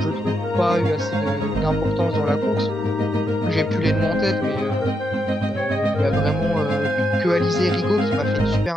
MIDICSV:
0, 0, Header, 1, 8, 480
1, 0, Start_track
1, 0, Tempo, 570342
1, 1308, Time_signature, 4, 2, 24, 8
1, 7291, End_track
2, 0, Start_track
2, 0, Title_t, "Violin section"
2, 0, Program_c, 0, 48
2, 0, Note_on_c, 0, 82, 29
2, 3195, Note_off_c, 0, 82, 0
2, 3224, Note_on_c, 0, 79, 32
2, 5143, Note_off_c, 0, 79, 0
2, 5145, Note_on_c, 0, 80, 35
2, 7025, Note_off_c, 0, 80, 0
2, 7064, Note_on_c, 0, 82, 44
2, 7291, Note_off_c, 0, 82, 0
2, 7291, End_track
3, 0, Start_track
3, 0, Title_t, "Violin section"
3, 0, Program_c, 1, 48
3, 110, Note_on_c, 1, 72, 28
3, 156, Note_off_c, 1, 72, 0
3, 218, Note_on_c, 1, 75, 40
3, 267, Note_off_c, 1, 75, 0
3, 466, Note_on_c, 1, 73, 28
3, 514, Note_off_c, 1, 73, 0
3, 589, Note_on_c, 1, 77, 36
3, 636, Note_off_c, 1, 77, 0
3, 712, Note_on_c, 1, 77, 31
3, 759, Note_off_c, 1, 77, 0
3, 829, Note_on_c, 1, 73, 28
3, 876, Note_off_c, 1, 73, 0
3, 944, Note_on_c, 1, 77, 37
3, 993, Note_off_c, 1, 77, 0
3, 1068, Note_on_c, 1, 77, 28
3, 1116, Note_off_c, 1, 77, 0
3, 1181, Note_on_c, 1, 73, 30
3, 1230, Note_off_c, 1, 73, 0
3, 1310, Note_on_c, 1, 75, 33
3, 1358, Note_off_c, 1, 75, 0
3, 1437, Note_on_c, 1, 75, 22
3, 1483, Note_off_c, 1, 75, 0
3, 1556, Note_on_c, 1, 72, 27
3, 1602, Note_off_c, 1, 72, 0
3, 1674, Note_on_c, 1, 75, 28
3, 1721, Note_off_c, 1, 75, 0
3, 1791, Note_on_c, 1, 75, 37
3, 1839, Note_off_c, 1, 75, 0
3, 1908, Note_on_c, 1, 75, 26
3, 1956, Note_off_c, 1, 75, 0
3, 2030, Note_on_c, 1, 72, 25
3, 2077, Note_off_c, 1, 72, 0
3, 2154, Note_on_c, 1, 75, 36
3, 2201, Note_off_c, 1, 75, 0
3, 2397, Note_on_c, 1, 70, 30
3, 2444, Note_off_c, 1, 70, 0
3, 2520, Note_on_c, 1, 75, 35
3, 2566, Note_off_c, 1, 75, 0
3, 2641, Note_on_c, 1, 75, 30
3, 2687, Note_off_c, 1, 75, 0
3, 2759, Note_on_c, 1, 70, 30
3, 2805, Note_off_c, 1, 70, 0
3, 2881, Note_on_c, 1, 75, 42
3, 2926, Note_off_c, 1, 75, 0
3, 3003, Note_on_c, 1, 75, 32
3, 3048, Note_off_c, 1, 75, 0
3, 3128, Note_on_c, 1, 70, 34
3, 3172, Note_off_c, 1, 70, 0
3, 3243, Note_on_c, 1, 75, 38
3, 3289, Note_off_c, 1, 75, 0
3, 3373, Note_on_c, 1, 75, 26
3, 3416, Note_off_c, 1, 75, 0
3, 3496, Note_on_c, 1, 72, 26
3, 3539, Note_off_c, 1, 72, 0
3, 3606, Note_on_c, 1, 75, 26
3, 3651, Note_off_c, 1, 75, 0
3, 3732, Note_on_c, 1, 75, 37
3, 3776, Note_off_c, 1, 75, 0
3, 3850, Note_on_c, 1, 75, 32
3, 3894, Note_off_c, 1, 75, 0
3, 3974, Note_on_c, 1, 72, 31
3, 4017, Note_off_c, 1, 72, 0
3, 4082, Note_on_c, 1, 75, 38
3, 4128, Note_off_c, 1, 75, 0
3, 4315, Note_on_c, 1, 72, 33
3, 4362, Note_off_c, 1, 72, 0
3, 4443, Note_on_c, 1, 75, 41
3, 4488, Note_off_c, 1, 75, 0
3, 4563, Note_on_c, 1, 75, 34
3, 4608, Note_off_c, 1, 75, 0
3, 4687, Note_on_c, 1, 72, 35
3, 4731, Note_off_c, 1, 72, 0
3, 4801, Note_on_c, 1, 75, 47
3, 4846, Note_off_c, 1, 75, 0
3, 4922, Note_on_c, 1, 75, 37
3, 4967, Note_off_c, 1, 75, 0
3, 5037, Note_on_c, 1, 72, 36
3, 5083, Note_off_c, 1, 72, 0
3, 5158, Note_on_c, 1, 77, 42
3, 5203, Note_off_c, 1, 77, 0
3, 5277, Note_on_c, 1, 77, 29
3, 5322, Note_off_c, 1, 77, 0
3, 5396, Note_on_c, 1, 72, 26
3, 5442, Note_off_c, 1, 72, 0
3, 5517, Note_on_c, 1, 77, 35
3, 5562, Note_off_c, 1, 77, 0
3, 5637, Note_on_c, 1, 77, 45
3, 5682, Note_off_c, 1, 77, 0
3, 5757, Note_on_c, 1, 77, 35
3, 5802, Note_off_c, 1, 77, 0
3, 5879, Note_on_c, 1, 72, 31
3, 5923, Note_off_c, 1, 72, 0
3, 5996, Note_on_c, 1, 77, 43
3, 6041, Note_off_c, 1, 77, 0
3, 6231, Note_on_c, 1, 72, 35
3, 6277, Note_off_c, 1, 72, 0
3, 6348, Note_on_c, 1, 77, 42
3, 6395, Note_off_c, 1, 77, 0
3, 6476, Note_on_c, 1, 77, 43
3, 6521, Note_off_c, 1, 77, 0
3, 6584, Note_on_c, 1, 72, 35
3, 6631, Note_off_c, 1, 72, 0
3, 6712, Note_on_c, 1, 77, 44
3, 6757, Note_off_c, 1, 77, 0
3, 6826, Note_on_c, 1, 77, 36
3, 6873, Note_off_c, 1, 77, 0
3, 6943, Note_on_c, 1, 72, 39
3, 6990, Note_off_c, 1, 72, 0
3, 7059, Note_on_c, 1, 75, 52
3, 7107, Note_off_c, 1, 75, 0
3, 7175, Note_on_c, 1, 75, 31
3, 7224, Note_off_c, 1, 75, 0
3, 7291, End_track
4, 0, Start_track
4, 0, Title_t, "Clarinet"
4, 0, Program_c, 2, 71
4, 39, Note_on_c, 2, 67, 37
4, 190, Note_off_c, 2, 67, 0
4, 202, Note_on_c, 2, 68, 39
4, 270, Note_off_c, 2, 68, 0
4, 351, Note_on_c, 2, 70, 51
4, 820, Note_off_c, 2, 70, 0
4, 834, Note_on_c, 2, 72, 47
4, 1010, Note_on_c, 2, 73, 42
4, 1023, Note_off_c, 2, 72, 0
4, 1159, Note_off_c, 2, 73, 0
4, 1165, Note_on_c, 2, 68, 37
4, 1307, Note_off_c, 2, 68, 0
4, 1312, Note_on_c, 2, 70, 44
4, 1781, Note_off_c, 2, 70, 0
4, 1788, Note_on_c, 2, 70, 49
4, 2268, Note_on_c, 2, 67, 49
4, 2281, Note_off_c, 2, 70, 0
4, 2752, Note_on_c, 2, 70, 48
4, 2764, Note_off_c, 2, 67, 0
4, 2911, Note_off_c, 2, 70, 0
4, 2923, Note_on_c, 2, 68, 42
4, 3073, Note_off_c, 2, 68, 0
4, 3079, Note_on_c, 2, 70, 43
4, 3231, Note_off_c, 2, 70, 0
4, 3242, Note_on_c, 2, 72, 50
4, 3713, Note_on_c, 2, 67, 49
4, 3726, Note_off_c, 2, 72, 0
4, 3872, Note_off_c, 2, 67, 0
4, 3878, Note_on_c, 2, 68, 44
4, 3948, Note_off_c, 2, 68, 0
4, 4047, Note_on_c, 2, 70, 47
4, 4115, Note_off_c, 2, 70, 0
4, 4197, Note_on_c, 2, 72, 55
4, 4498, Note_off_c, 2, 72, 0
4, 4674, Note_on_c, 2, 73, 57
4, 4819, Note_off_c, 2, 73, 0
4, 4855, Note_on_c, 2, 75, 49
4, 5004, Note_on_c, 2, 70, 46
4, 5016, Note_off_c, 2, 75, 0
4, 5156, Note_on_c, 2, 72, 46
4, 5168, Note_off_c, 2, 70, 0
4, 5617, Note_off_c, 2, 72, 0
4, 5622, Note_on_c, 2, 72, 59
4, 6091, Note_off_c, 2, 72, 0
4, 6111, Note_on_c, 2, 68, 61
4, 6576, Note_off_c, 2, 68, 0
4, 6581, Note_on_c, 2, 68, 61
4, 6737, Note_off_c, 2, 68, 0
4, 6750, Note_on_c, 2, 70, 54
4, 6918, Note_on_c, 2, 72, 54
4, 6931, Note_off_c, 2, 70, 0
4, 7069, Note_off_c, 2, 72, 0
4, 7072, Note_on_c, 2, 70, 54
4, 7177, Note_off_c, 2, 70, 0
4, 7291, End_track
5, 0, Start_track
5, 0, Title_t, "Harp"
5, 0, Program_c, 3, 46
5, 0, Note_on_c, 3, 44, 27
5, 0, Note_on_c, 3, 58, 23
5, 0, Note_on_c, 3, 63, 23
5, 0, Note_on_c, 3, 72, 21
5, 182, Note_off_c, 3, 44, 0
5, 192, Note_on_c, 3, 44, 27
5, 221, Note_off_c, 3, 58, 0
5, 231, Note_on_c, 3, 58, 24
5, 270, Note_on_c, 3, 65, 23
5, 308, Note_on_c, 3, 73, 23
5, 325, Note_off_c, 3, 63, 0
5, 344, Note_off_c, 3, 72, 0
5, 1151, Note_off_c, 3, 44, 0
5, 1161, Note_on_c, 3, 44, 28
5, 1189, Note_off_c, 3, 58, 0
5, 1199, Note_on_c, 3, 58, 24
5, 1236, Note_on_c, 3, 63, 25
5, 1272, Note_on_c, 3, 72, 26
5, 1291, Note_off_c, 3, 65, 0
5, 1310, Note_off_c, 3, 73, 0
5, 2107, Note_off_c, 3, 44, 0
5, 2117, Note_on_c, 3, 44, 29
5, 2145, Note_off_c, 3, 58, 0
5, 2156, Note_on_c, 3, 58, 25
5, 2183, Note_off_c, 3, 63, 0
5, 2193, Note_on_c, 3, 63, 23
5, 2232, Note_on_c, 3, 70, 23
5, 2271, Note_off_c, 3, 72, 0
5, 3065, Note_off_c, 3, 44, 0
5, 3075, Note_on_c, 3, 44, 32
5, 3112, Note_on_c, 3, 60, 26
5, 3141, Note_off_c, 3, 63, 0
5, 3151, Note_on_c, 3, 63, 26
5, 3188, Note_on_c, 3, 67, 27
5, 3192, Note_off_c, 3, 58, 0
5, 3230, Note_off_c, 3, 70, 0
5, 4984, Note_off_c, 3, 44, 0
5, 4995, Note_on_c, 3, 44, 34
5, 5024, Note_off_c, 3, 60, 0
5, 5034, Note_on_c, 3, 60, 29
5, 5071, Note_on_c, 3, 65, 29
5, 5111, Note_on_c, 3, 68, 27
5, 5125, Note_off_c, 3, 63, 0
5, 5144, Note_off_c, 3, 67, 0
5, 6896, Note_off_c, 3, 44, 0
5, 6906, Note_on_c, 3, 44, 40
5, 6944, Note_on_c, 3, 58, 33
5, 6981, Note_on_c, 3, 63, 35
5, 7013, Note_off_c, 3, 68, 0
5, 7023, Note_on_c, 3, 68, 32
5, 7041, Note_off_c, 3, 65, 0
5, 7291, Note_off_c, 3, 44, 0
5, 7291, Note_off_c, 3, 58, 0
5, 7291, Note_off_c, 3, 60, 0
5, 7291, Note_off_c, 3, 63, 0
5, 7291, Note_off_c, 3, 68, 0
5, 7291, End_track
6, 0, Start_track
6, 0, Title_t, "Viola section"
6, 0, Program_c, 4, 48
6, 84, Note_on_c, 4, 60, 27
6, 136, Note_off_c, 4, 60, 0
6, 208, Note_on_c, 4, 60, 42
6, 259, Note_off_c, 4, 60, 0
6, 452, Note_on_c, 4, 61, 24
6, 502, Note_off_c, 4, 61, 0
6, 575, Note_on_c, 4, 61, 35
6, 625, Note_off_c, 4, 61, 0
6, 701, Note_on_c, 4, 61, 30
6, 750, Note_off_c, 4, 61, 0
6, 821, Note_on_c, 4, 61, 28
6, 870, Note_off_c, 4, 61, 0
6, 941, Note_on_c, 4, 61, 38
6, 990, Note_off_c, 4, 61, 0
6, 1057, Note_on_c, 4, 61, 26
6, 1107, Note_off_c, 4, 61, 0
6, 1180, Note_on_c, 4, 61, 30
6, 1229, Note_off_c, 4, 61, 0
6, 1304, Note_on_c, 4, 60, 36
6, 1353, Note_off_c, 4, 60, 0
6, 1418, Note_on_c, 4, 60, 25
6, 1468, Note_off_c, 4, 60, 0
6, 1542, Note_on_c, 4, 60, 26
6, 1591, Note_off_c, 4, 60, 0
6, 1664, Note_on_c, 4, 60, 22
6, 1713, Note_off_c, 4, 60, 0
6, 1788, Note_on_c, 4, 60, 39
6, 1836, Note_off_c, 4, 60, 0
6, 1910, Note_on_c, 4, 60, 26
6, 1958, Note_off_c, 4, 60, 0
6, 2026, Note_on_c, 4, 60, 30
6, 2074, Note_off_c, 4, 60, 0
6, 2154, Note_on_c, 4, 60, 38
6, 2201, Note_off_c, 4, 60, 0
6, 2390, Note_on_c, 4, 58, 29
6, 2438, Note_off_c, 4, 58, 0
6, 2509, Note_on_c, 4, 58, 38
6, 2558, Note_off_c, 4, 58, 0
6, 2636, Note_on_c, 4, 58, 28
6, 2683, Note_off_c, 4, 58, 0
6, 2754, Note_on_c, 4, 58, 28
6, 2801, Note_off_c, 4, 58, 0
6, 2876, Note_on_c, 4, 58, 42
6, 2923, Note_off_c, 4, 58, 0
6, 2997, Note_on_c, 4, 58, 30
6, 3043, Note_off_c, 4, 58, 0
6, 3116, Note_on_c, 4, 58, 33
6, 3163, Note_off_c, 4, 58, 0
6, 3239, Note_on_c, 4, 60, 40
6, 3285, Note_off_c, 4, 60, 0
6, 3355, Note_on_c, 4, 60, 27
6, 3402, Note_off_c, 4, 60, 0
6, 3469, Note_on_c, 4, 60, 29
6, 3517, Note_off_c, 4, 60, 0
6, 3595, Note_on_c, 4, 60, 24
6, 3642, Note_off_c, 4, 60, 0
6, 3714, Note_on_c, 4, 60, 40
6, 3761, Note_off_c, 4, 60, 0
6, 3834, Note_on_c, 4, 60, 30
6, 3881, Note_off_c, 4, 60, 0
6, 3958, Note_on_c, 4, 60, 29
6, 4004, Note_off_c, 4, 60, 0
6, 4079, Note_on_c, 4, 60, 40
6, 4125, Note_off_c, 4, 60, 0
6, 4313, Note_on_c, 4, 60, 31
6, 4360, Note_off_c, 4, 60, 0
6, 4434, Note_on_c, 4, 60, 43
6, 4481, Note_off_c, 4, 60, 0
6, 4547, Note_on_c, 4, 60, 36
6, 4595, Note_off_c, 4, 60, 0
6, 4666, Note_on_c, 4, 60, 33
6, 4714, Note_off_c, 4, 60, 0
6, 4781, Note_on_c, 4, 60, 42
6, 4830, Note_off_c, 4, 60, 0
6, 4906, Note_on_c, 4, 60, 33
6, 4954, Note_off_c, 4, 60, 0
6, 5025, Note_on_c, 4, 60, 35
6, 5073, Note_off_c, 4, 60, 0
6, 5147, Note_on_c, 4, 60, 45
6, 5195, Note_off_c, 4, 60, 0
6, 5268, Note_on_c, 4, 60, 31
6, 5315, Note_off_c, 4, 60, 0
6, 5391, Note_on_c, 4, 60, 33
6, 5438, Note_off_c, 4, 60, 0
6, 5510, Note_on_c, 4, 60, 28
6, 5557, Note_off_c, 4, 60, 0
6, 5627, Note_on_c, 4, 60, 42
6, 5674, Note_off_c, 4, 60, 0
6, 5742, Note_on_c, 4, 60, 34
6, 5790, Note_off_c, 4, 60, 0
6, 5865, Note_on_c, 4, 60, 31
6, 5912, Note_off_c, 4, 60, 0
6, 5988, Note_on_c, 4, 60, 47
6, 6035, Note_off_c, 4, 60, 0
6, 6219, Note_on_c, 4, 60, 36
6, 6268, Note_off_c, 4, 60, 0
6, 6344, Note_on_c, 4, 60, 47
6, 6392, Note_off_c, 4, 60, 0
6, 6462, Note_on_c, 4, 60, 37
6, 6509, Note_off_c, 4, 60, 0
6, 6577, Note_on_c, 4, 60, 39
6, 6625, Note_off_c, 4, 60, 0
6, 6700, Note_on_c, 4, 60, 46
6, 6748, Note_off_c, 4, 60, 0
6, 6821, Note_on_c, 4, 60, 40
6, 6869, Note_off_c, 4, 60, 0
6, 6930, Note_on_c, 4, 60, 42
6, 6980, Note_off_c, 4, 60, 0
6, 7052, Note_on_c, 4, 60, 51
6, 7101, Note_off_c, 4, 60, 0
6, 7167, Note_on_c, 4, 60, 34
6, 7217, Note_off_c, 4, 60, 0
6, 7291, End_track
7, 0, Start_track
7, 0, Title_t, "Cello section"
7, 0, Program_c, 5, 48
7, 93, Note_on_c, 5, 44, 27
7, 143, Note_off_c, 5, 44, 0
7, 216, Note_on_c, 5, 44, 36
7, 266, Note_off_c, 5, 44, 0
7, 462, Note_on_c, 5, 44, 24
7, 510, Note_off_c, 5, 44, 0
7, 576, Note_on_c, 5, 44, 36
7, 626, Note_off_c, 5, 44, 0
7, 695, Note_on_c, 5, 44, 27
7, 745, Note_off_c, 5, 44, 0
7, 816, Note_on_c, 5, 44, 26
7, 866, Note_off_c, 5, 44, 0
7, 942, Note_on_c, 5, 44, 42
7, 991, Note_off_c, 5, 44, 0
7, 1067, Note_on_c, 5, 44, 28
7, 1116, Note_off_c, 5, 44, 0
7, 1189, Note_on_c, 5, 44, 28
7, 1237, Note_off_c, 5, 44, 0
7, 1306, Note_on_c, 5, 44, 36
7, 1355, Note_off_c, 5, 44, 0
7, 1430, Note_on_c, 5, 44, 27
7, 1477, Note_off_c, 5, 44, 0
7, 1554, Note_on_c, 5, 44, 27
7, 1601, Note_off_c, 5, 44, 0
7, 1672, Note_on_c, 5, 44, 28
7, 1719, Note_off_c, 5, 44, 0
7, 1788, Note_on_c, 5, 44, 41
7, 1837, Note_off_c, 5, 44, 0
7, 1909, Note_on_c, 5, 44, 29
7, 1957, Note_off_c, 5, 44, 0
7, 2025, Note_on_c, 5, 44, 26
7, 2074, Note_off_c, 5, 44, 0
7, 2151, Note_on_c, 5, 44, 37
7, 2199, Note_off_c, 5, 44, 0
7, 2390, Note_on_c, 5, 44, 27
7, 2438, Note_off_c, 5, 44, 0
7, 2514, Note_on_c, 5, 44, 39
7, 2561, Note_off_c, 5, 44, 0
7, 2633, Note_on_c, 5, 44, 28
7, 2680, Note_off_c, 5, 44, 0
7, 2750, Note_on_c, 5, 44, 29
7, 2798, Note_off_c, 5, 44, 0
7, 2870, Note_on_c, 5, 44, 41
7, 2918, Note_off_c, 5, 44, 0
7, 2985, Note_on_c, 5, 44, 31
7, 3034, Note_off_c, 5, 44, 0
7, 3105, Note_on_c, 5, 44, 28
7, 3154, Note_off_c, 5, 44, 0
7, 3223, Note_on_c, 5, 44, 36
7, 3272, Note_off_c, 5, 44, 0
7, 3348, Note_on_c, 5, 44, 29
7, 3396, Note_off_c, 5, 44, 0
7, 3466, Note_on_c, 5, 44, 29
7, 3515, Note_off_c, 5, 44, 0
7, 3588, Note_on_c, 5, 44, 27
7, 3637, Note_off_c, 5, 44, 0
7, 3708, Note_on_c, 5, 44, 42
7, 3756, Note_off_c, 5, 44, 0
7, 3829, Note_on_c, 5, 44, 29
7, 3877, Note_off_c, 5, 44, 0
7, 3955, Note_on_c, 5, 44, 28
7, 4002, Note_off_c, 5, 44, 0
7, 4071, Note_on_c, 5, 44, 39
7, 4119, Note_off_c, 5, 44, 0
7, 4314, Note_on_c, 5, 44, 29
7, 4361, Note_off_c, 5, 44, 0
7, 4428, Note_on_c, 5, 44, 39
7, 4476, Note_off_c, 5, 44, 0
7, 4551, Note_on_c, 5, 44, 31
7, 4598, Note_off_c, 5, 44, 0
7, 4666, Note_on_c, 5, 44, 28
7, 4714, Note_off_c, 5, 44, 0
7, 4788, Note_on_c, 5, 44, 45
7, 4835, Note_off_c, 5, 44, 0
7, 4908, Note_on_c, 5, 44, 31
7, 4955, Note_off_c, 5, 44, 0
7, 5029, Note_on_c, 5, 44, 32
7, 5076, Note_off_c, 5, 44, 0
7, 5149, Note_on_c, 5, 44, 43
7, 5196, Note_off_c, 5, 44, 0
7, 5268, Note_on_c, 5, 44, 31
7, 5316, Note_off_c, 5, 44, 0
7, 5387, Note_on_c, 5, 44, 34
7, 5434, Note_off_c, 5, 44, 0
7, 5508, Note_on_c, 5, 44, 33
7, 5555, Note_off_c, 5, 44, 0
7, 5622, Note_on_c, 5, 44, 49
7, 5670, Note_off_c, 5, 44, 0
7, 5747, Note_on_c, 5, 44, 33
7, 5794, Note_off_c, 5, 44, 0
7, 5869, Note_on_c, 5, 44, 34
7, 5915, Note_off_c, 5, 44, 0
7, 5989, Note_on_c, 5, 44, 45
7, 6036, Note_off_c, 5, 44, 0
7, 6232, Note_on_c, 5, 44, 34
7, 6278, Note_off_c, 5, 44, 0
7, 6351, Note_on_c, 5, 44, 52
7, 6397, Note_off_c, 5, 44, 0
7, 6467, Note_on_c, 5, 44, 33
7, 6514, Note_off_c, 5, 44, 0
7, 6586, Note_on_c, 5, 44, 37
7, 6633, Note_off_c, 5, 44, 0
7, 6706, Note_on_c, 5, 44, 54
7, 6752, Note_off_c, 5, 44, 0
7, 6824, Note_on_c, 5, 44, 36
7, 6871, Note_off_c, 5, 44, 0
7, 6941, Note_on_c, 5, 44, 37
7, 6989, Note_off_c, 5, 44, 0
7, 7059, Note_on_c, 5, 44, 50
7, 7107, Note_off_c, 5, 44, 0
7, 7181, Note_on_c, 5, 44, 34
7, 7229, Note_off_c, 5, 44, 0
7, 7291, End_track
8, 0, Start_track
8, 0, Title_t, "Double bass section"
8, 0, Program_c, 6, 48
8, 1304, Note_on_c, 6, 32, 37
8, 1418, Note_off_c, 6, 32, 0
8, 3225, Note_on_c, 6, 32, 39
8, 3339, Note_off_c, 6, 32, 0
8, 5146, Note_on_c, 6, 32, 42
8, 5257, Note_off_c, 6, 32, 0
8, 7058, Note_on_c, 6, 32, 51
8, 7170, Note_off_c, 6, 32, 0
8, 7291, End_track
0, 0, End_of_file